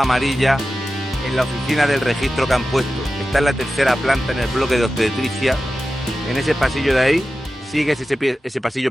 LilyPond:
<<
  \new Staff \with { instrumentName = "Distorted electric guitar" } { \clef bass \time 4/4 \key c \minor \tempo 4 = 109 <c g c'>8 <c g>8 <g d' g'>4 <c g c'>4 <bes, f bes>4 | <ees bes ees'>8 <c g c'>4 <g d' g'>8 <c g>8 <bes, f bes>4 <c g c'>8 | <c g c'>8 <c g>8 <g d' g'>4 <c g c'>4 <bes, f bes>4 | <ees bes ees'>8 <c g c'>4 <g d' g'>8 <bes, f bes>4 <c g c'>8 <g d' g'>8 | }
  \new Staff \with { instrumentName = "Picked electric bass" } { \clef bass \time 4/4 \key c \minor c,8 c,8 g,4 c,4 bes,,4 | ees,8 c,4 g,8 c,8 bes,,4 c,8 | c,8 c,8 g,4 c,4 bes,,4 | ees,8 c,4 g,8 bes,,4 c,8 g,8 | }
  \new DrumStaff \with { instrumentName = "Drums" } \drummode { \time 4/4 <bd cymr>8 cymr8 <cymr sn>8 <cymr sn>8 <bd cymr>8 cymr8 <cymr sn>8 cymr8 | <bd cymr>8 <bd cymr>8 <cymr sn>8 <bd cymr>8 <bd cymr>8 cymr8 <cymr sn>8 <bd cymr>8 | <cymc bd>8 cymr8 <cymr sn>8 <cymr sn>8 <bd cymr>8 cymr8 <cymr sn>8 cymr8 | <bd cymr>8 <bd cymr>8 <cymr sn>8 <bd cymr>8 sn16 sn8 tommh16 toml8 tomfh16 tomfh16 | }
>>